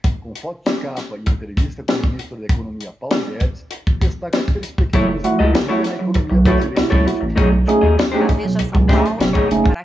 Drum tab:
HH |x-x-x-x-x-x-x-x-|x-x-x-x-x-x-xxx-|x-x-x-x-x-xxx-x-|x-x-x-x-x-xxx-x-|
SD |----o-o-----o---|----o-------o---|----o-o-----o---|----o-----o-o---|
BD |o-------o-o--o--|o-----o--oo--o-o|o-------o-o--o--|o-----o--oo--o-o|